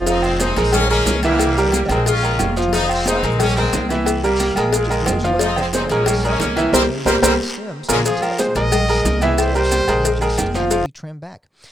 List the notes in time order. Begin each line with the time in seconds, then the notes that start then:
Already playing: F1
0.06 F3 C4 D#4 F4 F5, cowbell, high conga, long guiro, maracas
0.22 G#3 C4, high conga, low agogo, maracas
0.40 G#3 C4 D#4 G#4 C5, cowbell, high conga, low timbale, low agogo, short guiro, maracas
0.56 A#1 G#3 G#4 A#4, cowbell, short guiro, maracas
0.72 A#3 C#4, cowbell, high conga, low conga, low agogo, long guiro, maracas
0.89 G#3 A#3 C#4 G#4 A#4, high conga, low agogo, maracas
1.06 C2, cowbell, high conga, low timbale, short guiro, maracas
1.22 E3 G3 A#3 E4 E5, cowbell, high conga, low agogo, short guiro, maracas
1.39 cowbell, high conga, low agogo, long guiro, maracas
1.58 G3 G4 A#4, maracas
1.72 G3 A#3, cowbell, high conga, low timbale, low agogo, short guiro, maracas
1.89 A#1 G#3 C4 G#4 A#4, cowbell, high conga, low agogo, short guiro, maracas
2.06 C#4 F4, cowbell, high conga, long guiro, maracas
2.23 G#3 G#4 A#4, high conga, low agogo, maracas
2.39 F1, cowbell, high conga, low timbale, low agogo, short guiro, maracas
2.57 F3 F4 F5, short guiro, maracas
2.72 F3 C4 D#4 F4 F5, cowbell, high conga, long guiro, maracas
2.89 G#3 C4, high conga, low agogo, maracas
3.06 G#3 C4 D#4 G#4 C5, cowbell, high conga, low timbale, low agogo, short guiro, maracas
3.23 A#1 G#3 G#4 A#4, cowbell, short guiro, maracas
3.39 A#3 C#4, cowbell, high conga, low conga, low agogo, long guiro, maracas
3.56 G#3 C4 G#4 A#4, high conga, low agogo, maracas
3.73 C2, cowbell, high conga, low timbale, short guiro, maracas
3.89 E3 E4 E5, cowbell, high conga, low agogo, short guiro, maracas
4.06 cowbell, high conga, low agogo, long guiro, maracas
4.24 G3 A#3 G4 A#4, maracas
4.40 cowbell, high conga, low timbale, low agogo, short guiro, maracas
4.56 A#1 G#3 F4 G#4 A#4, cowbell, high conga, low agogo, short guiro, maracas
4.73 cowbell, high conga, long guiro, maracas
4.90 G#3 G#4 A#4, high conga, low agogo, maracas
5.06 F1, cowbell, high conga, low timbale, low agogo, short guiro, maracas
5.23 F3 F4 F5, short guiro, maracas
5.39 F3 C4 D#4 F4 F5, cowbell, high conga, long guiro, maracas
5.56 G#3 C4, high conga, low agogo, maracas
5.73 G#3 C4 D#4 G#4 C5, cowbell, high conga, low timbale, low agogo, short guiro, maracas
5.89 A#1 G#3 A#3 C#4 G#4 A#4, cowbell, short guiro, maracas
6.06 cowbell, high conga, low conga, low agogo, long guiro, maracas
6.23 G#3 A#3 C#4 G#4 A#4, high conga, low agogo, maracas
6.40 C2, cowbell, high conga, low timbale, short guiro, maracas
6.56 E3 E4 E5, cowbell, high conga, low agogo, short guiro, maracas
6.73 C2 G3 A#3 C4 G4 A#4 C5, cowbell, high conga, high timbale, long guiro, maracas
7.05 C2 G3 A#3 C4 G4 A#4 C5, cowbell, high conga, high timbale, long guiro, maracas
7.22 C2 G3 A#3 C4 G4 A#4 C5, cowbell, high conga, high timbale, long guiro, maracas
7.89 A#1 G#3 A#3 C#4 F4 G#4 A#4, cowbell, high conga, high timbale, long guiro, maracas
8.05 F3 F4 G#4 F5, cowbell, long guiro, maracas
8.22 A#4, high conga, low agogo, maracas
8.38 G#3 G#4 C5, cowbell, high conga, low timbale, low agogo, short guiro, maracas
8.55 A#1 G#3 G#4 A#4 D#5, cowbell, short guiro, maracas
8.72 cowbell, high conga, low conga, low agogo, long guiro, maracas
8.88 G#3 G#4 A#4, high conga, low conga, low agogo, maracas
9.05 C2, cowbell, high conga, low timbale, short guiro, maracas
9.22 E3 E4 G#4 E5, cowbell, high conga, low agogo, short guiro, maracas
9.38 C5, cowbell, low agogo, long guiro, maracas
9.55 G3 G4 A#4 C5, high conga, maracas
9.71 cowbell, high conga, low timbale, low agogo, short guiro, maracas
9.88 A#1 G#3 G#4 A#4, cowbell, high conga, low agogo, short guiro, maracas
10.05 cowbell, high conga, long guiro, maracas
10.21 G#3 G#4 A#4, high conga, low agogo, maracas
10.38 F1, cowbell, high conga, low timbale, low agogo, short guiro, maracas
10.54 F3 F4 F5, high conga, short guiro, maracas
10.71 F3 F4 F5, cowbell, high conga, long guiro, maracas